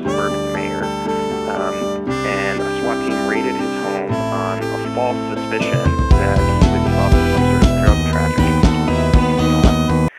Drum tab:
CC |----------------|----------------|----------------|x---------------|
RD |----------------|----------------|----------------|--x-x-x-x-x-x-x-|
SD |----------------|----------------|------------o---|----o--o----o---|
T1 |----------------|----------------|-------------o--|----------------|
T2 |----------------|----------------|--------------o-|----------------|
FT |----------------|----------------|---------------o|--o-----------o-|
BD |----------------|----------------|----------------|o---o---o---o-o-|

CC |----------------|
RD |x-x-x-x-x-x-x-x-|
SD |----o-------o---|
T1 |----------------|
T2 |----------------|
FT |--o-------------|
BD |----o---o---o---|